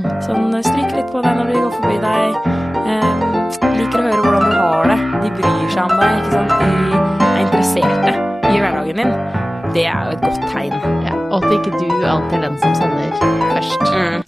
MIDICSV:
0, 0, Header, 1, 2, 480
1, 0, Start_track
1, 0, Tempo, 299551
1, 1024, Time_signature, 4, 2, 24, 8
1, 22786, End_track
2, 0, Start_track
2, 0, Title_t, "Upright piano"
2, 0, Program_c, 0, 0
2, 0, Note_on_c, 0, 67, 59
2, 0, Note_on_c, 0, 72, 69
2, 63, Note_on_c, 0, 31, 74
2, 73, Note_on_c, 0, 43, 71
2, 320, Note_off_c, 0, 72, 0
2, 472, Note_off_c, 0, 31, 0
2, 477, Note_off_c, 0, 43, 0
2, 482, Note_off_c, 0, 67, 0
2, 542, Note_on_c, 0, 79, 76
2, 545, Note_on_c, 0, 55, 43
2, 548, Note_on_c, 0, 64, 48
2, 556, Note_on_c, 0, 60, 39
2, 567, Note_on_c, 0, 67, 59
2, 568, Note_on_c, 0, 76, 55
2, 809, Note_off_c, 0, 55, 0
2, 811, Note_off_c, 0, 64, 0
2, 817, Note_off_c, 0, 60, 0
2, 951, Note_off_c, 0, 79, 0
2, 1003, Note_off_c, 0, 67, 0
2, 1003, Note_off_c, 0, 76, 0
2, 1026, Note_on_c, 0, 29, 64
2, 1037, Note_on_c, 0, 81, 108
2, 1042, Note_on_c, 0, 41, 90
2, 1053, Note_on_c, 0, 69, 73
2, 1297, Note_off_c, 0, 81, 0
2, 1322, Note_on_c, 0, 79, 83
2, 1330, Note_off_c, 0, 69, 0
2, 1339, Note_on_c, 0, 67, 70
2, 1433, Note_off_c, 0, 29, 0
2, 1442, Note_off_c, 0, 41, 0
2, 1470, Note_off_c, 0, 79, 0
2, 1479, Note_on_c, 0, 77, 74
2, 1494, Note_off_c, 0, 67, 0
2, 1494, Note_on_c, 0, 60, 42
2, 1495, Note_on_c, 0, 57, 44
2, 1498, Note_on_c, 0, 65, 60
2, 1500, Note_on_c, 0, 72, 61
2, 1761, Note_off_c, 0, 57, 0
2, 1761, Note_off_c, 0, 60, 0
2, 1897, Note_off_c, 0, 77, 0
2, 1947, Note_off_c, 0, 65, 0
2, 1948, Note_off_c, 0, 72, 0
2, 1973, Note_on_c, 0, 81, 103
2, 1984, Note_on_c, 0, 41, 87
2, 1985, Note_on_c, 0, 29, 83
2, 1988, Note_on_c, 0, 77, 77
2, 2001, Note_on_c, 0, 69, 74
2, 2385, Note_off_c, 0, 81, 0
2, 2391, Note_off_c, 0, 41, 0
2, 2392, Note_off_c, 0, 29, 0
2, 2432, Note_off_c, 0, 77, 0
2, 2439, Note_off_c, 0, 69, 0
2, 2471, Note_on_c, 0, 63, 47
2, 2473, Note_on_c, 0, 53, 54
2, 2474, Note_on_c, 0, 84, 92
2, 2478, Note_on_c, 0, 72, 78
2, 2483, Note_on_c, 0, 65, 60
2, 2733, Note_off_c, 0, 63, 0
2, 2734, Note_off_c, 0, 53, 0
2, 2734, Note_off_c, 0, 84, 0
2, 2741, Note_off_c, 0, 65, 0
2, 2754, Note_on_c, 0, 81, 85
2, 2761, Note_off_c, 0, 72, 0
2, 2774, Note_on_c, 0, 69, 62
2, 2905, Note_off_c, 0, 81, 0
2, 2928, Note_on_c, 0, 82, 94
2, 2929, Note_on_c, 0, 34, 78
2, 2930, Note_off_c, 0, 69, 0
2, 2932, Note_on_c, 0, 46, 89
2, 2952, Note_on_c, 0, 70, 75
2, 3199, Note_off_c, 0, 82, 0
2, 3238, Note_off_c, 0, 70, 0
2, 3278, Note_on_c, 0, 84, 87
2, 3300, Note_on_c, 0, 72, 65
2, 3342, Note_off_c, 0, 34, 0
2, 3344, Note_off_c, 0, 46, 0
2, 3410, Note_off_c, 0, 84, 0
2, 3426, Note_on_c, 0, 86, 93
2, 3432, Note_on_c, 0, 53, 48
2, 3434, Note_off_c, 0, 72, 0
2, 3438, Note_on_c, 0, 62, 52
2, 3442, Note_on_c, 0, 67, 43
2, 3446, Note_on_c, 0, 74, 77
2, 3689, Note_off_c, 0, 86, 0
2, 3692, Note_off_c, 0, 53, 0
2, 3697, Note_off_c, 0, 62, 0
2, 3700, Note_off_c, 0, 67, 0
2, 3725, Note_off_c, 0, 74, 0
2, 3751, Note_on_c, 0, 82, 83
2, 3767, Note_on_c, 0, 79, 53
2, 3769, Note_on_c, 0, 70, 52
2, 3923, Note_on_c, 0, 29, 91
2, 3932, Note_on_c, 0, 41, 85
2, 4150, Note_off_c, 0, 82, 0
2, 4197, Note_off_c, 0, 79, 0
2, 4198, Note_off_c, 0, 70, 0
2, 4320, Note_off_c, 0, 29, 0
2, 4326, Note_off_c, 0, 41, 0
2, 4386, Note_on_c, 0, 62, 52
2, 4393, Note_on_c, 0, 53, 45
2, 4395, Note_on_c, 0, 82, 84
2, 4400, Note_on_c, 0, 67, 50
2, 4409, Note_on_c, 0, 79, 65
2, 4415, Note_on_c, 0, 70, 64
2, 4648, Note_off_c, 0, 62, 0
2, 4653, Note_off_c, 0, 53, 0
2, 4658, Note_off_c, 0, 67, 0
2, 4795, Note_off_c, 0, 82, 0
2, 4833, Note_on_c, 0, 29, 79
2, 4835, Note_on_c, 0, 84, 108
2, 4841, Note_off_c, 0, 79, 0
2, 4843, Note_on_c, 0, 41, 89
2, 4844, Note_off_c, 0, 70, 0
2, 4852, Note_on_c, 0, 72, 72
2, 5110, Note_off_c, 0, 84, 0
2, 5145, Note_off_c, 0, 72, 0
2, 5145, Note_on_c, 0, 82, 91
2, 5156, Note_on_c, 0, 70, 78
2, 5251, Note_off_c, 0, 29, 0
2, 5257, Note_off_c, 0, 41, 0
2, 5298, Note_off_c, 0, 82, 0
2, 5318, Note_off_c, 0, 70, 0
2, 5341, Note_on_c, 0, 53, 52
2, 5345, Note_on_c, 0, 81, 87
2, 5350, Note_on_c, 0, 77, 62
2, 5356, Note_on_c, 0, 60, 53
2, 5357, Note_on_c, 0, 65, 57
2, 5366, Note_on_c, 0, 69, 66
2, 5603, Note_off_c, 0, 53, 0
2, 5614, Note_off_c, 0, 60, 0
2, 5615, Note_off_c, 0, 65, 0
2, 5749, Note_off_c, 0, 81, 0
2, 5789, Note_off_c, 0, 77, 0
2, 5793, Note_on_c, 0, 84, 99
2, 5798, Note_off_c, 0, 69, 0
2, 5801, Note_on_c, 0, 36, 99
2, 5809, Note_on_c, 0, 79, 74
2, 5812, Note_on_c, 0, 48, 93
2, 5819, Note_on_c, 0, 72, 93
2, 6210, Note_off_c, 0, 84, 0
2, 6214, Note_off_c, 0, 36, 0
2, 6221, Note_off_c, 0, 48, 0
2, 6257, Note_off_c, 0, 79, 0
2, 6263, Note_off_c, 0, 72, 0
2, 6294, Note_on_c, 0, 58, 52
2, 6299, Note_on_c, 0, 88, 98
2, 6302, Note_on_c, 0, 62, 56
2, 6319, Note_on_c, 0, 64, 54
2, 6323, Note_on_c, 0, 76, 84
2, 6557, Note_off_c, 0, 58, 0
2, 6562, Note_off_c, 0, 88, 0
2, 6564, Note_off_c, 0, 62, 0
2, 6576, Note_off_c, 0, 64, 0
2, 6600, Note_off_c, 0, 76, 0
2, 6602, Note_on_c, 0, 84, 112
2, 6624, Note_on_c, 0, 72, 70
2, 6746, Note_off_c, 0, 84, 0
2, 6771, Note_off_c, 0, 72, 0
2, 6780, Note_on_c, 0, 41, 101
2, 6784, Note_on_c, 0, 29, 88
2, 6786, Note_on_c, 0, 86, 111
2, 6808, Note_on_c, 0, 74, 96
2, 7046, Note_off_c, 0, 86, 0
2, 7067, Note_on_c, 0, 88, 120
2, 7082, Note_off_c, 0, 74, 0
2, 7105, Note_on_c, 0, 76, 89
2, 7184, Note_off_c, 0, 41, 0
2, 7187, Note_off_c, 0, 29, 0
2, 7217, Note_off_c, 0, 88, 0
2, 7226, Note_on_c, 0, 89, 118
2, 7241, Note_on_c, 0, 57, 55
2, 7251, Note_off_c, 0, 76, 0
2, 7257, Note_on_c, 0, 77, 88
2, 7259, Note_on_c, 0, 60, 52
2, 7259, Note_on_c, 0, 65, 59
2, 7502, Note_off_c, 0, 89, 0
2, 7508, Note_off_c, 0, 57, 0
2, 7521, Note_off_c, 0, 60, 0
2, 7521, Note_off_c, 0, 65, 0
2, 7545, Note_off_c, 0, 77, 0
2, 7566, Note_on_c, 0, 86, 82
2, 7580, Note_on_c, 0, 74, 80
2, 7746, Note_on_c, 0, 48, 105
2, 7759, Note_on_c, 0, 36, 104
2, 7972, Note_off_c, 0, 86, 0
2, 8018, Note_off_c, 0, 74, 0
2, 8147, Note_off_c, 0, 48, 0
2, 8154, Note_off_c, 0, 36, 0
2, 8215, Note_on_c, 0, 34, 88
2, 8216, Note_on_c, 0, 46, 84
2, 8596, Note_off_c, 0, 34, 0
2, 8597, Note_off_c, 0, 46, 0
2, 8695, Note_on_c, 0, 84, 119
2, 8697, Note_on_c, 0, 45, 101
2, 8703, Note_on_c, 0, 33, 91
2, 8720, Note_on_c, 0, 72, 99
2, 8725, Note_on_c, 0, 81, 75
2, 9101, Note_off_c, 0, 45, 0
2, 9105, Note_off_c, 0, 33, 0
2, 9151, Note_on_c, 0, 55, 59
2, 9158, Note_on_c, 0, 60, 50
2, 9170, Note_on_c, 0, 64, 53
2, 9365, Note_off_c, 0, 84, 0
2, 9420, Note_off_c, 0, 55, 0
2, 9425, Note_off_c, 0, 60, 0
2, 9433, Note_off_c, 0, 64, 0
2, 9441, Note_off_c, 0, 72, 0
2, 9443, Note_on_c, 0, 88, 123
2, 9444, Note_off_c, 0, 81, 0
2, 9467, Note_on_c, 0, 76, 90
2, 9601, Note_off_c, 0, 88, 0
2, 9629, Note_off_c, 0, 76, 0
2, 9634, Note_on_c, 0, 91, 124
2, 9636, Note_on_c, 0, 28, 109
2, 9639, Note_on_c, 0, 40, 100
2, 9645, Note_on_c, 0, 79, 108
2, 9651, Note_on_c, 0, 88, 101
2, 10048, Note_off_c, 0, 28, 0
2, 10050, Note_off_c, 0, 40, 0
2, 10116, Note_on_c, 0, 37, 109
2, 10119, Note_on_c, 0, 25, 90
2, 10312, Note_off_c, 0, 91, 0
2, 10382, Note_off_c, 0, 79, 0
2, 10383, Note_off_c, 0, 88, 0
2, 10407, Note_on_c, 0, 88, 127
2, 10425, Note_on_c, 0, 84, 98
2, 10426, Note_on_c, 0, 76, 96
2, 10504, Note_off_c, 0, 37, 0
2, 10505, Note_off_c, 0, 25, 0
2, 10582, Note_on_c, 0, 38, 104
2, 10612, Note_on_c, 0, 54, 102
2, 10970, Note_off_c, 0, 88, 0
2, 10975, Note_off_c, 0, 38, 0
2, 10993, Note_off_c, 0, 54, 0
2, 11033, Note_off_c, 0, 84, 0
2, 11034, Note_off_c, 0, 76, 0
2, 11075, Note_on_c, 0, 86, 92
2, 11080, Note_on_c, 0, 40, 97
2, 11089, Note_on_c, 0, 81, 77
2, 11101, Note_on_c, 0, 74, 69
2, 11103, Note_on_c, 0, 55, 94
2, 11466, Note_off_c, 0, 40, 0
2, 11480, Note_off_c, 0, 55, 0
2, 11487, Note_off_c, 0, 86, 0
2, 11528, Note_off_c, 0, 81, 0
2, 11538, Note_on_c, 0, 84, 127
2, 11540, Note_off_c, 0, 74, 0
2, 11540, Note_on_c, 0, 43, 112
2, 11552, Note_on_c, 0, 81, 89
2, 11565, Note_on_c, 0, 72, 86
2, 11574, Note_on_c, 0, 59, 109
2, 11934, Note_off_c, 0, 43, 0
2, 11954, Note_off_c, 0, 59, 0
2, 11957, Note_off_c, 0, 84, 0
2, 12004, Note_off_c, 0, 81, 0
2, 12011, Note_off_c, 0, 72, 0
2, 12050, Note_on_c, 0, 81, 106
2, 12053, Note_on_c, 0, 42, 101
2, 12064, Note_on_c, 0, 69, 71
2, 12065, Note_on_c, 0, 78, 81
2, 12071, Note_on_c, 0, 57, 81
2, 12434, Note_off_c, 0, 42, 0
2, 12445, Note_off_c, 0, 57, 0
2, 12456, Note_off_c, 0, 81, 0
2, 12501, Note_off_c, 0, 69, 0
2, 12502, Note_off_c, 0, 78, 0
2, 12535, Note_on_c, 0, 83, 123
2, 12538, Note_on_c, 0, 31, 93
2, 12556, Note_on_c, 0, 43, 96
2, 12568, Note_on_c, 0, 71, 98
2, 12796, Note_off_c, 0, 83, 0
2, 12838, Note_off_c, 0, 71, 0
2, 12862, Note_on_c, 0, 79, 105
2, 12881, Note_on_c, 0, 67, 89
2, 12940, Note_off_c, 0, 31, 0
2, 12950, Note_off_c, 0, 43, 0
2, 12994, Note_off_c, 0, 79, 0
2, 13016, Note_off_c, 0, 67, 0
2, 13027, Note_on_c, 0, 55, 50
2, 13032, Note_on_c, 0, 77, 83
2, 13037, Note_on_c, 0, 74, 72
2, 13039, Note_on_c, 0, 62, 54
2, 13042, Note_on_c, 0, 59, 64
2, 13057, Note_on_c, 0, 65, 72
2, 13285, Note_off_c, 0, 55, 0
2, 13294, Note_off_c, 0, 62, 0
2, 13296, Note_off_c, 0, 59, 0
2, 13428, Note_off_c, 0, 77, 0
2, 13468, Note_off_c, 0, 74, 0
2, 13479, Note_off_c, 0, 65, 0
2, 13507, Note_on_c, 0, 36, 102
2, 13517, Note_on_c, 0, 81, 116
2, 13522, Note_on_c, 0, 48, 96
2, 13529, Note_on_c, 0, 76, 86
2, 13536, Note_on_c, 0, 69, 87
2, 13905, Note_off_c, 0, 36, 0
2, 13911, Note_off_c, 0, 81, 0
2, 13914, Note_off_c, 0, 48, 0
2, 13951, Note_off_c, 0, 76, 0
2, 13958, Note_off_c, 0, 69, 0
2, 13963, Note_on_c, 0, 79, 67
2, 13971, Note_on_c, 0, 55, 47
2, 13972, Note_on_c, 0, 60, 60
2, 13975, Note_on_c, 0, 76, 54
2, 13988, Note_on_c, 0, 67, 52
2, 13989, Note_on_c, 0, 64, 59
2, 14233, Note_off_c, 0, 55, 0
2, 14234, Note_off_c, 0, 60, 0
2, 14246, Note_off_c, 0, 64, 0
2, 14372, Note_off_c, 0, 79, 0
2, 14417, Note_off_c, 0, 76, 0
2, 14424, Note_off_c, 0, 67, 0
2, 14464, Note_on_c, 0, 31, 84
2, 14469, Note_on_c, 0, 43, 85
2, 14471, Note_on_c, 0, 79, 80
2, 14480, Note_on_c, 0, 67, 62
2, 14484, Note_on_c, 0, 74, 57
2, 14864, Note_off_c, 0, 31, 0
2, 14867, Note_off_c, 0, 43, 0
2, 14968, Note_on_c, 0, 47, 82
2, 14971, Note_on_c, 0, 35, 72
2, 15312, Note_off_c, 0, 47, 0
2, 15314, Note_off_c, 0, 35, 0
2, 15436, Note_on_c, 0, 33, 73
2, 15444, Note_on_c, 0, 45, 82
2, 15785, Note_off_c, 0, 33, 0
2, 15790, Note_off_c, 0, 45, 0
2, 15914, Note_on_c, 0, 35, 66
2, 15924, Note_on_c, 0, 47, 69
2, 15950, Note_off_c, 0, 79, 0
2, 16152, Note_off_c, 0, 67, 0
2, 16154, Note_off_c, 0, 74, 0
2, 16264, Note_off_c, 0, 35, 0
2, 16270, Note_off_c, 0, 47, 0
2, 16378, Note_on_c, 0, 48, 70
2, 16381, Note_on_c, 0, 36, 73
2, 16387, Note_on_c, 0, 79, 96
2, 16389, Note_on_c, 0, 67, 74
2, 16644, Note_off_c, 0, 79, 0
2, 16669, Note_off_c, 0, 67, 0
2, 16691, Note_on_c, 0, 81, 100
2, 16714, Note_on_c, 0, 69, 61
2, 16782, Note_off_c, 0, 48, 0
2, 16783, Note_off_c, 0, 36, 0
2, 16876, Note_on_c, 0, 60, 50
2, 16881, Note_on_c, 0, 55, 43
2, 16901, Note_on_c, 0, 64, 49
2, 17095, Note_off_c, 0, 81, 0
2, 17133, Note_off_c, 0, 60, 0
2, 17136, Note_off_c, 0, 55, 0
2, 17145, Note_off_c, 0, 69, 0
2, 17151, Note_off_c, 0, 64, 0
2, 17164, Note_on_c, 0, 80, 93
2, 17192, Note_on_c, 0, 68, 60
2, 17353, Note_on_c, 0, 40, 98
2, 17362, Note_on_c, 0, 28, 79
2, 17714, Note_off_c, 0, 80, 0
2, 17751, Note_off_c, 0, 40, 0
2, 17756, Note_off_c, 0, 28, 0
2, 17781, Note_off_c, 0, 68, 0
2, 17819, Note_on_c, 0, 83, 81
2, 17823, Note_on_c, 0, 52, 56
2, 17826, Note_on_c, 0, 64, 64
2, 17826, Note_on_c, 0, 71, 74
2, 17829, Note_on_c, 0, 62, 49
2, 18084, Note_off_c, 0, 52, 0
2, 18086, Note_off_c, 0, 64, 0
2, 18088, Note_off_c, 0, 62, 0
2, 18224, Note_off_c, 0, 83, 0
2, 18265, Note_off_c, 0, 71, 0
2, 18291, Note_on_c, 0, 45, 81
2, 18304, Note_on_c, 0, 33, 75
2, 18305, Note_on_c, 0, 86, 96
2, 18306, Note_on_c, 0, 74, 90
2, 18699, Note_off_c, 0, 45, 0
2, 18707, Note_off_c, 0, 33, 0
2, 18708, Note_off_c, 0, 86, 0
2, 18746, Note_off_c, 0, 74, 0
2, 18784, Note_on_c, 0, 84, 88
2, 18786, Note_on_c, 0, 52, 51
2, 18795, Note_on_c, 0, 60, 47
2, 18798, Note_on_c, 0, 64, 48
2, 18810, Note_on_c, 0, 72, 63
2, 19045, Note_off_c, 0, 84, 0
2, 19047, Note_off_c, 0, 52, 0
2, 19053, Note_off_c, 0, 60, 0
2, 19055, Note_off_c, 0, 64, 0
2, 19064, Note_on_c, 0, 83, 109
2, 19083, Note_off_c, 0, 72, 0
2, 19086, Note_on_c, 0, 71, 81
2, 19274, Note_on_c, 0, 40, 90
2, 19277, Note_on_c, 0, 28, 91
2, 19624, Note_off_c, 0, 83, 0
2, 19674, Note_off_c, 0, 40, 0
2, 19676, Note_off_c, 0, 28, 0
2, 19689, Note_off_c, 0, 71, 0
2, 19750, Note_on_c, 0, 81, 95
2, 19755, Note_on_c, 0, 60, 51
2, 19758, Note_on_c, 0, 52, 52
2, 19772, Note_on_c, 0, 64, 64
2, 19776, Note_on_c, 0, 69, 80
2, 20014, Note_off_c, 0, 60, 0
2, 20016, Note_off_c, 0, 52, 0
2, 20026, Note_off_c, 0, 64, 0
2, 20152, Note_off_c, 0, 81, 0
2, 20204, Note_off_c, 0, 69, 0
2, 20226, Note_on_c, 0, 80, 126
2, 20228, Note_on_c, 0, 28, 84
2, 20229, Note_on_c, 0, 40, 92
2, 20234, Note_on_c, 0, 68, 80
2, 20487, Note_off_c, 0, 80, 0
2, 20516, Note_off_c, 0, 68, 0
2, 20521, Note_on_c, 0, 81, 110
2, 20540, Note_on_c, 0, 69, 86
2, 20631, Note_off_c, 0, 28, 0
2, 20632, Note_off_c, 0, 40, 0
2, 20687, Note_on_c, 0, 52, 48
2, 20688, Note_on_c, 0, 64, 55
2, 20690, Note_on_c, 0, 62, 62
2, 20933, Note_off_c, 0, 81, 0
2, 20954, Note_off_c, 0, 52, 0
2, 20955, Note_off_c, 0, 64, 0
2, 20956, Note_off_c, 0, 62, 0
2, 20982, Note_off_c, 0, 69, 0
2, 21012, Note_on_c, 0, 80, 86
2, 21028, Note_on_c, 0, 68, 71
2, 21154, Note_off_c, 0, 80, 0
2, 21167, Note_on_c, 0, 45, 108
2, 21170, Note_on_c, 0, 84, 122
2, 21175, Note_off_c, 0, 68, 0
2, 21179, Note_on_c, 0, 33, 98
2, 21196, Note_on_c, 0, 72, 85
2, 21439, Note_off_c, 0, 84, 0
2, 21478, Note_off_c, 0, 72, 0
2, 21485, Note_on_c, 0, 83, 114
2, 21504, Note_on_c, 0, 71, 86
2, 21580, Note_off_c, 0, 45, 0
2, 21587, Note_off_c, 0, 33, 0
2, 21630, Note_off_c, 0, 83, 0
2, 21633, Note_on_c, 0, 81, 102
2, 21644, Note_on_c, 0, 64, 50
2, 21646, Note_on_c, 0, 60, 65
2, 21649, Note_on_c, 0, 52, 61
2, 21654, Note_off_c, 0, 71, 0
2, 21656, Note_on_c, 0, 69, 65
2, 21910, Note_off_c, 0, 81, 0
2, 21912, Note_off_c, 0, 64, 0
2, 21914, Note_off_c, 0, 60, 0
2, 21916, Note_off_c, 0, 52, 0
2, 21948, Note_off_c, 0, 69, 0
2, 21955, Note_on_c, 0, 84, 90
2, 21972, Note_on_c, 0, 72, 86
2, 22105, Note_off_c, 0, 84, 0
2, 22114, Note_on_c, 0, 31, 80
2, 22119, Note_on_c, 0, 86, 108
2, 22128, Note_off_c, 0, 72, 0
2, 22128, Note_on_c, 0, 43, 78
2, 22129, Note_on_c, 0, 74, 75
2, 22534, Note_off_c, 0, 31, 0
2, 22542, Note_off_c, 0, 43, 0
2, 22606, Note_on_c, 0, 55, 43
2, 22632, Note_on_c, 0, 59, 46
2, 22635, Note_on_c, 0, 62, 55
2, 22786, Note_off_c, 0, 55, 0
2, 22786, Note_off_c, 0, 59, 0
2, 22786, Note_off_c, 0, 62, 0
2, 22786, Note_off_c, 0, 74, 0
2, 22786, Note_off_c, 0, 86, 0
2, 22786, End_track
0, 0, End_of_file